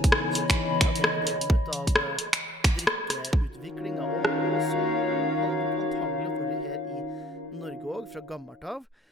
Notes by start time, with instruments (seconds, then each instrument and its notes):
Already playing: analog synth pad C#3 B3 D#4 E4 G#4, ambient pad E3 C#5 G#5 B5
0.04 kick, closed hi-hat
0.12 cross-stick
0.35 open hi-hat
0.50 finger snap, kick, closed hi-hat
0.81 finger snap, kick, open hi-hat
0.95 closed hi-hat
1.04 cross-stick
1.27 open hi-hat
1.41 closed hi-hat
1.50 kick
1.73 open hi-hat
1.87 kick, closed hi-hat
1.96 cross-stick
2.19 open hi-hat
2.33 finger snap, closed hi-hat
2.64 finger snap, kick, open hi-hat
2.79 closed hi-hat
2.87 cross-stick
3.10 cross-stick, open hi-hat
3.25 closed hi-hat
3.33 analog synth pad D#3 C#4 F4 F#4 A#4, ambient pad D#4, kick
3.41 ambient pad C#5
3.49 ambient pad F5
4.25 cross-stick